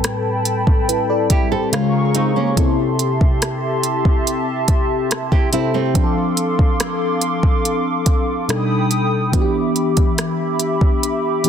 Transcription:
Already playing: A2 G3 C4 A4 B4 G5 A5 B5
0.04 cross-stick, closed hi-hat
0.45 closed hi-hat
0.67 kick
0.89 E4 B4, closed hi-hat
1.10 A4 D5
1.30 E4 G4, kick, closed hi-hat
1.52 G4 A4 C5
1.72 C#3 G#3 C#4 F4 G#4 A#4 F5 A#5 C#6, cross-stick, closed hi-hat
2.15 C4 D#4, closed hi-hat
2.36 A#3 C#4
2.56 C3 C4 E4 G4 A4 E5 A5 C6, kick, closed hi-hat
2.99 closed hi-hat
3.21 kick
3.42 cross-stick, closed hi-hat
3.83 closed hi-hat
4.05 kick
4.27 closed hi-hat
4.68 kick, closed hi-hat
5.11 cross-stick, closed hi-hat
5.32 E4 G4, kick
5.52 C3 C4 E4 A4, closed hi-hat
5.74 A3 C4
5.94 F3 C4 D4 G4 A4 F5 C6 D6, kick, closed hi-hat
6.04 A4
6.37 closed hi-hat
6.59 kick
6.80 cross-stick, closed hi-hat
7.21 closed hi-hat
7.43 kick
7.65 closed hi-hat
8.06 kick, closed hi-hat
8.48 B2 G3 D4 D#4 A4 G5 B5 D#6, cross-stick, closed hi-hat
8.91 closed hi-hat
9.32 E3 B3 D4 F#4 G4 E5 B5 D6, kick, closed hi-hat
9.42 G4
9.76 closed hi-hat
9.97 kick, closed hi-hat
10.18 cross-stick, closed hi-hat
10.60 closed hi-hat
10.81 kick
11.03 closed hi-hat
11.44 E3 B3 D4 G4, closed hi-hat

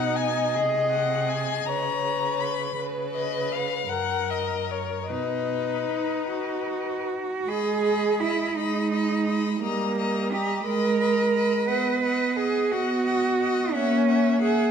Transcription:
Already playing: B2 D#4 D#5 F#5
0.16 G#5
0.55 C3 G#4
0.90 F#5
1.12 G#4
1.29 G#5
1.66 C#3 B4 C#5 A#5
2.40 B5
2.78 C#3 B4
3.14 D#5
3.52 F5
3.89 F#2 A#4 F#5
4.30 D#5
4.71 C#5
5.10 B2 D#4 B4 D#5
5.90 D#4
6.30 F#4
7.48 G#3 G#4 D#5 B5
7.83 D#5 B5
8.20 E4 D#5 B5
8.56 G#3 D#4 D#5 B5
8.91 D#5 B5
9.26 D#5 B5
9.61 G3 A#3 D#5 A#5
9.97 D#5 A#5
10.32 G4 D#5 A#5
10.65 G#3 A#4 D#5 B5
11.00 D#5 B5
11.33 D#5 B5
11.67 B3 B4 D#5 F#5
12.03 D#5 F#5
12.37 G#4 D#5 F#5
12.70 B3 F#4 D#5 F#5
13.04 D#5 F#5
13.40 D#5 F#5
13.72 A#3 C#4 E5 F#5
14.08 E5 F#5
14.39 G#4 F#5
14.43 E5

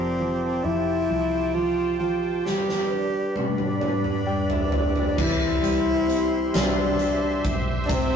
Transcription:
Already playing: F1 F3 C4 G4 C5 G5 A5
0.20 F3
0.64 F1 F3 E4
1.09 C2 F3
1.54 F3 F4
1.99 F3 F4
2.45 G3 G4 B4 D5 B5, snare
2.69 snare
2.90 D4
3.35 G3 D4, high tom
3.58 mid tom
3.80 D4, mid tom
4.04 mid tom
4.27 G3 G5
4.50 E5, floor tom
4.72 D4 D5, floor tom
4.96 floor tom
5.17 C2 E3 E4 G4 C5 E5 C6, kick, crash
5.62 G3, closed hi-hat
6.07 C4, closed hi-hat
6.53 C2 G3, snare, closed hi-hat
6.57 D4
6.99 closed hi-hat
7.44 B1, kick, closed hi-hat
7.85 C3 D4
7.89 C2 C4 G4 A5, kick, closed hi-hat

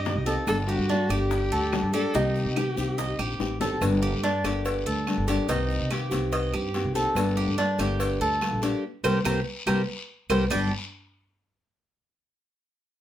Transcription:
Already playing: G2 G4 D#5
0.05 D#3 A#3 C4 G4, high bongo, low bongo, short guiro, maracas
0.16 C2
0.26 D#3 A#3 C4 G4 A4, high bongo, short guiro, maracas
0.46 G1 D3 G3 A#3 D4 A4, high bongo, long guiro, claves, maracas
0.68 F#4 G4, maracas
0.78 G2
0.88 G3 A#3 D4 A4, high bongo, short guiro, maracas
1.09 G1 G3 A#3 D4 G4 A4, short guiro, claves, maracas
1.31 high bongo, long guiro, maracas
1.51 D2 A4, maracas
1.72 G3 A#3 D4 A4, high bongo, low bongo, short guiro, claves, maracas
1.83 G2
1.93 G3 A#3 D4 G4 A4, short guiro, maracas
2.14 C2 C3 D#3 A#3 C4 D#4 G4, high bongo, long guiro, maracas
2.35 maracas
2.46 C3
2.56 D#3 A#3 C4 G4, high bongo, short guiro, claves, maracas
2.76 C2 D#3 A#3 C4 G4, high bongo, short guiro, maracas
2.98 D#5, high bongo, long guiro, maracas
3.19 A#1 G4, high bongo, claves, maracas
3.39 A1 D#3 A#3 C4 G4, high bongo, short guiro, maracas
3.60 G1 D#3 A#3 C4 G4 A4, low bongo, short guiro, maracas
3.81 G1 D3 G3 A#3 D4 A4, cowbell, long guiro, claves, maracas
4.02 G4, maracas
4.13 G2
4.23 G3 A#3 D4 A4, cowbell, short guiro, maracas
4.44 G1 G3 A#3 D4 G4 A4, cowbell, short guiro, claves, maracas
4.65 cowbell, long guiro, maracas
4.86 D2 A4, maracas
5.06 G3 A#3 D4 A4, cowbell, short guiro, claves, maracas
5.17 G1
5.28 G3 A#3 D4 G4 A4, cowbell, short guiro, maracas
5.48 C2 C3 D#3 A#3 C4 D#4 G4, cowbell, long guiro, maracas
5.70 maracas
5.80 C3
5.90 D#3 A#3 C4 G4, cowbell, short guiro, claves, maracas
6.11 C2 D#3 A#3 C4 G4, cowbell, short guiro, maracas
6.32 D#5, cowbell, long guiro, maracas
6.53 G2 G4, claves, maracas
6.74 D#3 A#3 C4 G4, cowbell, short guiro, maracas
6.84 C2
6.95 D#3 A#3 C4 G4 A4, short guiro, maracas
7.15 G1 D3 G3 A#3 D4 A4, cowbell, long guiro, claves, maracas
7.37 G4, maracas
7.47 G2
7.57 G3 A#3 D4 A4, cowbell, short guiro, maracas
7.78 G1 G3 A#3 D4 G4 A4, cowbell, short guiro, claves, maracas
8.00 cowbell, long guiro, maracas
8.20 D2 A4, maracas
8.41 G3 A#3 D4 A4, cowbell, short guiro, claves, maracas
8.51 A#1
8.62 G3 A#3 D4 G4 A4, cowbell, short guiro, maracas
9.03 C2 G3 A#3 C4 G4 A#4 C5, cowbell, long guiro, claves, maracas
9.24 C2 G3 A#3 C4 G4 A#4 C5, cowbell, long guiro, claves, maracas
9.66 C2 G3 A#3 C4 G4 A#4 C5, cowbell, claves, maracas
10.30 C2 G3 A#3 C4 G4 A#4 C5, cowbell, long guiro, claves, maracas
10.50 G1 G2 D3 G3 A#3 D4 G4 A4, low bongo, long guiro, claves, maracas

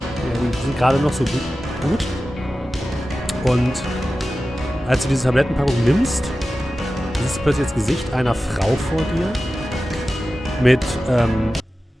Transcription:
Already playing: E2 B2 E3 F#3 B3 E4 B4 C#5
0.16 E1 E3 B4, floor tom
0.35 floor tom
0.53 E1 E4 C#5, kick, floor tom
0.72 floor tom
0.90 B1 B3 B4, floor tom, mid tom
1.09 floor tom
1.27 E2 E4, kick, snare
1.63 C#1 E3 C#5, floor tom
1.82 mid tom
2.00 B0 B1 C#4 D#4 B4, kick, floor tom
2.36 B0 B2 C#5
2.74 B0 F#2, kick
2.92 floor tom
3.10 B0 B2 D#5, floor tom
3.29 floor tom
3.47 B0 C#4, kick, floor tom
3.66 floor tom
3.83 F#1 F#3 B4, floor tom, mid tom
4.02 floor tom
4.21 B1 C#4, kick, mid tom
4.58 G#1 B2 D#5, floor tom
4.94 B0 B1 C#5 A#5, kick, floor tom
5.31 B0 B2 C#5
5.68 B0 F#2, kick
5.87 floor tom
6.05 B0 B4, floor tom
6.23 floor tom
6.41 B0 C#4 C#5, kick, floor tom
6.60 floor tom
6.78 F#1 F#3 B4, floor tom, mid tom
6.97 floor tom
7.15 B1 C#4, kick, mid tom
7.51 A#1 C#5, floor tom
7.88 G#1 G#2 G#3 B3 D#4 B4, kick, floor tom
8.24 G#1 B3 C#5
8.61 G#1 G#3, kick
8.80 floor tom
8.98 G#1 B3 D#5, floor tom
9.17 floor tom
9.35 G#1 G#4, kick, floor tom
9.54 floor tom
9.72 D#1 D#4 B4, floor tom, mid tom
9.90 floor tom
10.08 G#1 G#4, kick, mid tom
10.45 F#1 B3 D#5, floor tom
10.82 E1 E2 F#3 E4 C#5, kick, floor tom
11.18 E1 E3 C#5, floor tom
11.55 E1 B2, kick, snare

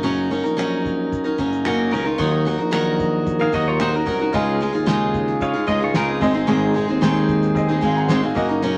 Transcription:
Already playing: F#1
0.03 F#3 C#4 D#4 A#4, shaker
0.31 F#3 C#4 D#4 A#4, shaker
0.43 A#1 C#4 D#4 A#4, shaker
0.57 F#3 C#4 D#4 A#4, finger snap, shaker
0.86 kick, shaker
1.12 kick, shaker
1.24 C#4 D#4 A#4
1.38 F#1 F#3 C#4 D#4 A#4, kick, shaker
1.52 shaker
1.65 F#3 A#3 C#4 D#4 F#4 A#4, finger snap, shaker
1.91 C#2 F#3 C#4 D#4 A#4, shaker
2.04 C#4 D#4 F4 A#4 C#5
2.18 D#2 D#3 F#3 D#4 F#4 A#4, kick, shaker
2.45 F#3 D#4 F#4 A#4, shaker
2.58 A#1 D#4 F#4 A#4
2.71 D#3 F#3 D#4 F#4 A#4, finger snap, shaker
2.99 kick, shaker
3.27 kick, shaker
3.39 D#4 F#4 G#4 A#4 F5
3.52 D#2 F#3 D#4 F#4 A#4 D#5, kick, shaker
3.68 F4 C#5
3.80 D#3 F#3 D#4 F#4 A#4 C5, finger snap, shaker
3.93 C#4 D#4 F#4 A#4
4.06 C2 F#3 D#4 F#4 A#4, kick, shaker
4.19 D#4 F#4 A#4
4.32 C#2 C#3 G#3 C#4 D#4 F4 G#4 D#5, kick, shaker
4.60 G#3 D#4 F4 G#4, shaker
4.72 D#2 D#4 F4 G#4
4.86 C#3 G#3 D#4 F4 G#4, snare, shaker
5.14 kick, shaker
5.27 snare
5.41 C#4 F4 G#4 C#5 F5, kick, shaker
5.53 D#4 F4 G#4
5.67 C#2 G#3 C#4 D#4 F4 G#4 D#5, kick, shaker
5.80 D#4 F4 G#4 C#5
5.84 F4
5.94 C#3 G#3 C#4 D#4 F4 G#4 A#4, snare, shaker
6.09 C4 G#4
6.21 G#1 G#3 C4 D#4 G#4 D#5, kick, shaker
6.33 G#3 C4 D#4 G#4
6.47 G#1 G#2 D#3 G#3 C4 D#4 G#4, shaker
6.74 G#3 C4 D#4 G#4, shaker
6.88 D#2 G#3 C4 D#4 G#4
7.01 G#2 D#3 G#3 C4 D#4 G#4, snare, shaker
7.29 kick, shaker
7.42 snare, shaker
7.55 C4 G#4 D#5, kick, shaker
7.69 G#3 C4 D#4 G#4
7.81 G#1 G#3 C4 D#4 G#4 F5 G#5, kick, shaker
7.96 F#5 A#5
8.08 G#2 D#3 G#3 C4 D#4 G#4 G#5 C6, snare, shaker
8.22 G#3 C4 D#4 G#4 F5 G#5
8.35 F#1 F#3 A#3 C#4 D#4 F#4 A#4 D#5, kick, shaker
8.49 C#4 D#4 A#4
8.62 F#3 C#4 D#4 A#4, shaker

